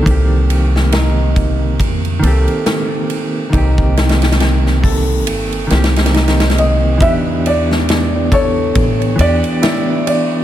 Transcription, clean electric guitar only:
0.03 D#3 A#3
0.08 C4 G4
2.19 D#3 A#3
2.25 C4 G4
3.50 D#3 A#3
3.55 C4 G4
5.67 D#3 A#3
5.72 C4 G4
6.98 E3 B3
7.03 D4 G4
9.16 E3 B3
9.21 D4 G4

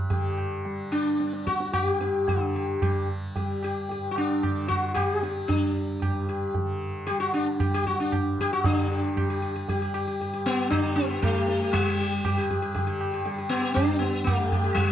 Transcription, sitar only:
0.10 G4
0.92 D4
1.47 F#4
1.73 F#4
1.84 G4
2.01 G4
2.29 D4
2.56 G4
2.82 G4
3.36 G4
3.64 G4
3.91 G4
4.11 F#4
4.18 D4
4.68 F#4
4.94 G4
5.23 G4
5.48 D4
6.02 G4
6.29 G4
7.07 G4
7.20 F#4
7.34 D4
7.61 G4
7.74 G4
7.87 F#4
8.00 D4
8.41 G4
8.53 F#4
8.65 D4 G4
8.79 G4
8.92 G4
9.04 G4
9.30 G4
9.42 G4
9.56 G4
9.69 G4
9.82 G4
9.94 G4
10.07 G4
10.21 G4
10.33 G4
10.46 B3
10.70 D4
10.85 G4
10.96 B3
11.11 G4
11.22 A3
11.38 G4
11.62 G4
11.73 G3
11.88 G4
12.01 G4
12.25 G4
12.37 G4
12.50 G4
12.62 G4
12.75 G4
12.87 G4
13.13 G4
13.25 G4
13.38 G4
13.49 B3
13.62 G4
13.74 D4
13.87 G4
13.99 B3
14.24 A3
14.40 G4
14.52 G4
14.64 G4
14.74 G3

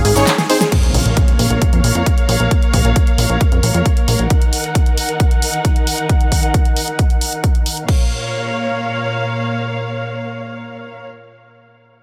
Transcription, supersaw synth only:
0.05 G#4
0.16 C#4 D#4 G#4 C#5
0.27 G#4
0.39 G#4
0.50 C4 D#4 G#4 C5
0.61 G#4

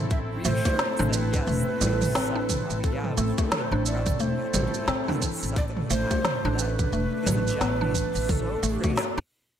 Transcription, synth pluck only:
0.45 A3
0.66 A3
0.99 D4
1.47 A3
1.81 G3
2.15 C4
2.36 D4
2.50 E3
3.17 A3
3.38 A3
3.72 D4
4.20 A3
4.54 G3
4.88 C4
5.08 D4
5.22 E3
5.90 A3
6.11 A3
6.45 D4
6.93 A3
7.27 F#3
7.61 B3
7.81 D4
7.95 E3
8.63 A3
8.84 A3

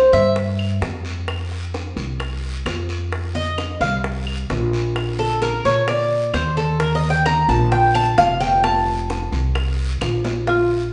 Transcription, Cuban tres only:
0.13 E5
3.35 D#5
3.81 F5
5.19 A4
5.42 A#4
5.65 C#5
5.88 D5
6.34 C5
6.57 A4
6.80 A#4
6.95 D#5
7.10 G5
7.26 A#5
7.49 A5
7.72 G5
7.95 A5
8.18 F5
8.40 G5
8.64 A5
10.47 F4

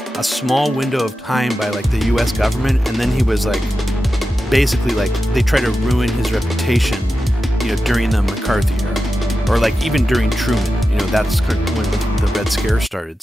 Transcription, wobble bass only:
1.84 A1
2.01 A1
2.52 A1
3.03 G1
4.38 A1
4.55 A1
4.72 A1
5.23 A1
5.57 A1
6.42 E2
7.10 C2
7.27 A1
7.43 A1
7.94 A1
8.45 G1
9.81 A1
9.98 A1
10.15 A1
10.66 A1
10.99 G1
11.33 E2
11.84 G1
12.52 G1
12.69 A1

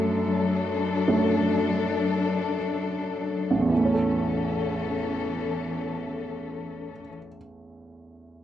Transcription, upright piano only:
Already playing: F#2 F#3 A3 A4
1.08 F#2 F#3 A3
3.51 A1
3.59 E2
3.68 E3
3.77 A3
3.85 C#4
3.94 A4

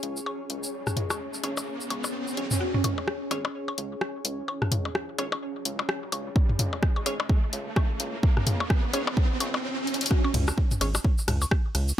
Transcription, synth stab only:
1.44 C#4 G#4 C#5
2.37 C#4 G#4 C#5
3.31 C#4 G#4 C#5
5.18 C#4 G#4 C#5
7.06 C#4 G#4 C#5
8.94 C#4 G#4 C#5
10.81 C#4 G#4 C#5

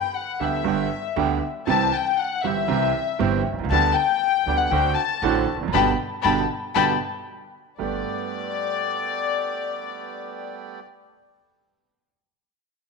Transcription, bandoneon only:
0.40 B3 D4 G4
0.66 B3 D4 G4
1.17 B3 D4 G4
1.68 C4 E4 G4
2.45 C4 E4 G4
2.70 C4 E4 G4
3.20 C4 E4 G4
3.71 B3 D4 G4
4.47 B3 D4 G4
4.72 C4 D4 F#4
5.23 C4 D4 F#4
5.74 B3 D4 G4
6.26 B3 D4 G4
6.76 B3 D4 G4
7.80 A3 B3 G4

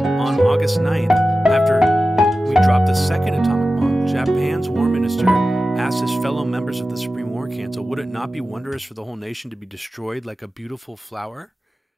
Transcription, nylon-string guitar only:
Already playing: A#3 C#4
0.04 C#3 F#5
0.40 G#2
0.75 E3
1.11 E4
1.46 G#4
1.82 E4
2.18 G#4
2.56 F#2
2.96 C#3
3.38 A#3
3.81 C#4
4.27 F#4
4.75 A#3
5.18 B2 F#3
5.25 B3 D#4
5.32 C#5 F#5

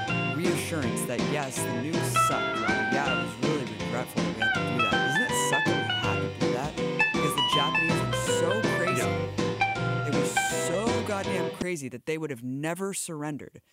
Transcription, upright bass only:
0.07 A#2
0.44 G2
0.82 F2
1.19 D2
1.56 A1
1.93 B1
2.30 C#2
2.68 E2
3.05 D2
3.42 E2
3.80 F2
4.17 D2
4.54 G2
4.91 E2
5.28 F2
5.65 A2
6.03 G2
6.40 F2
6.77 E2
7.14 D2
7.51 C2
7.88 B1
8.26 A1
8.64 F1
9.01 G1
9.38 A1
9.75 B1
10.12 D2
10.49 C2
10.86 G2
11.23 E2

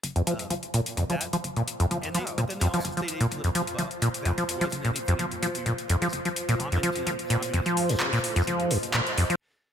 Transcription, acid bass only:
0.16 F2
0.27 F3
0.50 F3
0.74 A#2
0.97 F2
1.10 F3
1.33 F3
1.57 A#2
1.80 F2
1.91 F3
2.14 F3
2.38 A#2
2.61 F2
2.74 F3
2.97 F3
3.21 A#2
3.44 F2
3.55 F3
3.78 F3
4.02 A#2
4.25 F2
4.38 F3
4.61 F3
4.85 A#2
5.08 F2
5.19 F3
5.43 F3
5.66 A#2
5.89 F2
6.02 F3
6.25 F3
6.49 A#2
6.72 F2
6.83 F3
7.07 F3
7.30 A#2
7.53 F2
7.66 F3
7.89 F2
8.13 A#2
8.36 F2
8.47 F3
8.71 F2
8.94 A#2
9.18 F2
9.30 F3

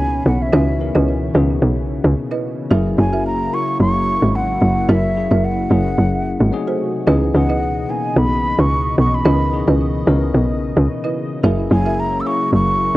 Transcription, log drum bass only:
Already playing: C#2
0.26 B1
0.53 C#2
0.95 C#2
1.35 C#2
1.62 B1
2.04 C#2
2.71 F#1
2.98 F#1
3.80 F#1
4.22 G#1
4.62 F#1
4.89 F#1
5.31 F#1
5.71 F#1
5.98 F#1
6.40 G#1
7.07 C#2
7.34 C#2
8.16 B1
8.58 C#2
8.98 B1
9.25 C#2
9.68 C#2
10.07 C#2
10.34 B1
10.77 C#2
11.44 F#1
11.71 F#1
12.53 F#1

